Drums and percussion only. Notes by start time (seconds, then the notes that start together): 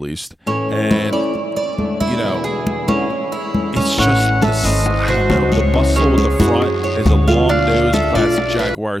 0.47 high conga
0.69 high conga
0.91 high conga
1.13 high conga
1.35 high conga
1.57 high conga
1.78 high conga
2.01 high conga
2.23 high conga
2.45 high conga
2.67 high conga
2.88 high conga
3.10 high conga
3.32 high conga
3.54 high conga
3.77 high conga
3.98 high bongo, high conga, long guiro
4.21 high bongo, high conga
4.42 high bongo, high conga, short guiro
4.64 high bongo, high conga, short guiro
4.86 high bongo, high conga, long guiro
5.08 high bongo, high conga
5.30 high bongo, low bongo, high conga, short guiro
5.52 high conga, short guiro
5.74 high bongo, high conga, long guiro
5.96 high conga
6.18 high bongo, high conga, short guiro
6.40 high bongo, high conga, short guiro
6.62 high bongo, high conga, long guiro
6.84 high bongo, high conga
7.06 high bongo, low bongo, high conga, short guiro
7.28 high bongo, high conga, short guiro
7.49 high bongo, high conga, long guiro
7.72 high bongo, high conga
7.93 high bongo, high conga, short guiro
8.15 high bongo, high conga, short guiro
8.37 high bongo, high conga, long guiro
8.60 high bongo, high conga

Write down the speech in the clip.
least and you know it's just this i don't know the muscle with the front is a long nose classic jaguar